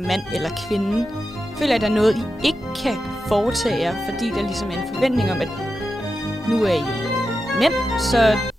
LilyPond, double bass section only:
\new Staff \with { instrumentName = "Double bass section" } { \clef bass \time 4/4 \key aes \major \tempo 4 = 141 aes,,8 aes,,8 aes,,8 aes,,8 aes,,8 aes,,8 aes,,8 aes,,8 | f,,8 f,,8 f,,8 f,,8 f,,8 f,,8 f,,8 f,,8 | des,8 des,8 des,8 des,8 des,8 des,8 des,8 des,8 | aes,,8 aes,,8 aes,,8 aes,,8 aes,,8 aes,,8 aes,,8 aes,,8 |
bes,,2 c,2 | }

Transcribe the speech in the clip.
mand eller kvinde? Føler at der er noget, I ikke kan foretage jer, fordi der ligesom er en forventning om, at nu er I jo øh, mænd, så